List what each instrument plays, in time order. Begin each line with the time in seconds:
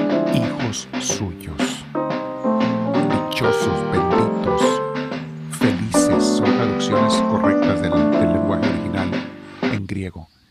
Already playing: grand piano D4
0.09 upright bass D2, grand piano F3 G#3 C4 E4, brush sweep, kick, snare
0.26 snare
0.42 snare
0.59 upright bass C2, kick, snare, hi-hat pedal
0.93 snare
1.09 upright bass G2, brush sweep, kick, snare
1.59 upright bass D2, kick, snare, hi-hat pedal
1.95 grand piano C4 D#4
2.09 upright bass C2, brush sweep, kick, snare
2.44 grand piano A3 C4
2.60 upright bass A#1, kick, snare, hi-hat pedal
2.86 grand piano C#4
2.94 grand piano D#3 G3 A#3 D4, snare
3.10 upright bass G1, grand piano C4 D#4, brush sweep, kick, snare
3.43 grand piano G4 A#4, kick, ride
3.60 upright bass A#1, grand piano D#3 G3 A#3 F4, hi-hat pedal
3.94 grand piano D#4 G4, kick, snare
4.10 upright bass F2, grand piano G3 A3 C4 D#4 F4 A4, brush sweep, kick, snare
4.46 grand piano G4 B4
4.60 upright bass D2, grand piano A4 C5, kick, snare, hi-hat pedal
4.94 snare
5.11 upright bass D#2, brush sweep, kick, snare
5.61 upright bass F2, kick, snare, hi-hat pedal
5.94 grand piano B3 D4, snare
6.11 upright bass G2, grand piano F#3 A3 B3 D4, brush sweep, kick, snare
6.43 grand piano B3, muted upright bass stroke, snare, ride
6.47 grand piano G3
6.62 upright bass D2, hi-hat pedal
6.92 grand piano C4, snare
6.97 grand piano A3
7.12 upright bass F#2, brush sweep, kick, snare
7.44 grand piano D4
7.48 grand piano B3
7.62 upright bass E2, kick, snare, hi-hat pedal
7.92 grand piano D4, snare
7.97 grand piano A3
8.12 upright bass D2, grand piano F3 A3 C4 E4, brush sweep, kick, snare
8.47 muted upright bass stroke
8.62 upright bass C2, kick, snare, hi-hat pedal
8.96 snare
9.12 upright bass G1, brush sweep, kick, snare
9.62 upright bass A1, kick, snare, hi-hat pedal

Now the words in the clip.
hijos suyos. dichosos, benditos, felices, son traducciones correctas del, lenguaje original en griego.